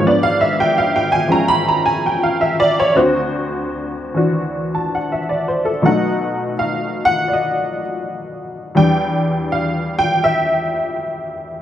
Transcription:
honky-tonk piano
0.00 G#2 F3
0.07 B3 D4 D5
0.23 F5
0.41 E5
0.60 G5
0.78 F5
0.96 G5
1.12 G#5
1.27 F3 G#3 C#4
1.32 A#5
1.48 B5
1.68 A#5
1.86 G#5
2.06 G5
2.23 F5
2.41 E5
2.60 D5
2.80 C#5
2.95 D2 D3 C4 F#4 C5
4.14 E3 D4 F#4
4.75 A5
4.95 F#5
5.12 E5
5.29 D5
5.48 C5
5.65 A4
5.82 B2 F#3 A3 F#5
5.86 D#4
6.59 F5
7.05 F#5
7.28 D5
7.33 D#5
8.75 E2 E3 G3 D4 G5
9.52 F5
9.99 G5
10.24 E5

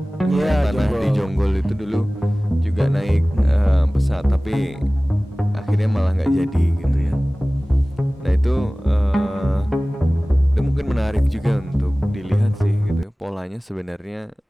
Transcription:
analog synth bass
0.20 F#3
0.49 C#2
0.78 C#2
1.07 C#3
1.36 C#2
1.65 G#2
1.93 G#2
2.22 G#2
2.51 E2
2.80 C#3
3.09 E2
3.37 C#2
3.66 C#2
3.95 C#2
4.24 C#2
4.53 C#3
4.82 C#2
5.10 G#2
5.39 G#2
5.68 G#2
5.97 E2
6.26 C#3
6.55 E2
6.83 C#2
7.12 C#2
7.41 C#2
7.70 C#2
7.98 C#3
8.28 C#2
8.57 G#2
8.85 C#2
9.14 G#3
9.43 C#2
9.72 C#3
10.01 E2
10.30 C#2
10.59 C#2
10.87 C#2
11.16 C#2
11.45 C#3
11.74 C#2
12.03 G#2
12.32 G#2
12.60 G#2
12.89 E2

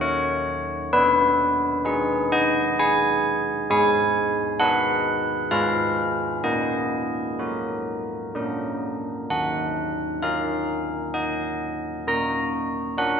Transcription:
church bells
Already playing: A#3 F#4
0.01 C#5
0.93 B3 B4
1.85 D#4 G#4
2.32 D#5
2.79 G#5
3.70 G#3 G#5
4.60 D#4 B4 F#5
5.51 G#3 F4 B4 F5
6.44 A#3 D#5
7.39 F#4 A#4
8.35 A#3 D4 A#4
9.30 D#3 F#5
10.22 D#4 A#4 F5
11.14 D#5
12.07 A#3 A#5
12.97 D4 A#4 F#5

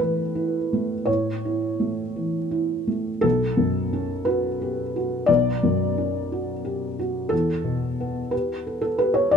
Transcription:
felt piano
Already playing: A2 A3 E4 A4
0.00 E3 B4
0.35 E4
0.73 A3
1.06 A2 C#5
1.45 E4
1.80 A3
2.16 E3
2.51 E4
2.87 A3
3.21 B1 A4
3.57 F#2
3.93 C#4
4.25 F#4 B4
4.62 G4
4.96 F#4
5.26 B1 D5
5.63 F#2
5.98 C#4
6.32 F#4
6.65 G4
6.99 F#4
7.29 E2 A4
7.64 B2
8.00 B3
8.31 G4 B4
8.67 A4
8.81 A4
8.98 G4 B4
9.14 C#5
9.31 E2 D5

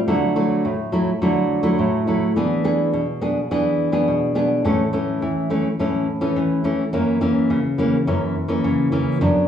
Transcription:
nylon-string guitar
0.08 D3 F#3 A3 E4
0.36 F#3 A3 E4
0.65 A2
0.92 F#3 A3 E4
1.22 D3 F#3 A3 E4
1.63 F#3 A3 E4
1.79 A2
2.07 F#3 A3 E4
2.36 E3 B3 D4 G#4
2.64 B3 D4 G#4
2.93 B2
3.21 B3 D4 G#4
3.51 E3 B3 D4 G#4
3.92 B3 D4 G#4
4.08 B2
4.35 B3 D4 G#4
4.65 A2 E3 A3 C#4
4.93 E3 A3 C#4
5.22 E3
5.50 E3 A3 C#4
5.79 A2 E3 A3 C#4
6.21 E3 A3 C#4
6.36 E3
6.64 E3 A3 C#4
6.93 F#2 E3 A#3 C#4
7.21 E3 A#3 C#4
7.50 C#3
7.78 E3 A#3 C#4
8.07 F#2 E3 A#3 C#4
8.48 E3 A#3 C#4
8.64 C#3
8.92 E3 A#3 C#4
9.21 F#2 F#3 B3 D4

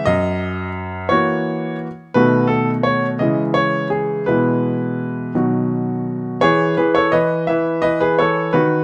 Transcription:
grand piano
0.06 F#2 D#5
1.09 E3 A#3 F#4 C#5
2.14 B2 D#3 A3 F#4 B4
2.47 A4
2.83 C#5
3.19 C#3 E3 G#3 E4 D#5
3.54 C#5
3.90 G#4
4.26 B2 E3 G#3 E4 B4
5.35 B2 D#3 F#3 F#4
6.41 E3 G#4 C#5
6.77 E3 G#4 B4
6.95 A4 C#5
7.12 E3 B4 D#5
7.47 E3 B4 E5
7.82 E3 B4 D#5
8.00 G#4 B4
8.19 E3 A4 C#5
8.53 D#3 F#4 B4

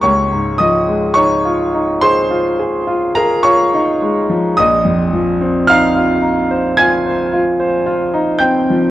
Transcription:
grand piano
0.01 C#2 C#5 C#6
0.32 G#2
0.58 F3 D#5 D#6
0.88 G#3
1.14 D#4 C#5 C#6
1.45 F4
1.74 D#4
2.01 G#4 C5 C6
2.31 F4
2.60 G#4
2.87 F4
3.15 G#4 A#4 A#5
3.43 F4 C#5 C#6
3.74 D#4
4.02 G#3
4.30 F3
4.57 A#1 D#5 D#6
4.85 F2
5.13 F3
5.41 C4
5.67 D#4 F5 F6
5.95 F4
6.22 D#4
6.51 C5
6.77 F4 G#5 G#6
7.06 C5
7.33 F4
7.60 C5
7.86 F4
8.14 D#4
8.39 C4 G5 G6
8.70 F3

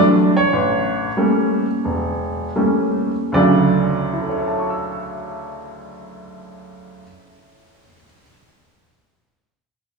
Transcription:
upright piano
Already playing: E3 F#3 G3 A3 D4
0.37 C#5
0.53 A1
1.17 G3 A3 A#3 C#4
1.85 E1
2.55 G3 A3 A#3 C#4
3.32 D2 C#3 D3 F#3 D5
4.13 E4
4.20 A4
4.29 C#5
4.38 E5
4.48 A5
4.59 C#6
4.70 E6

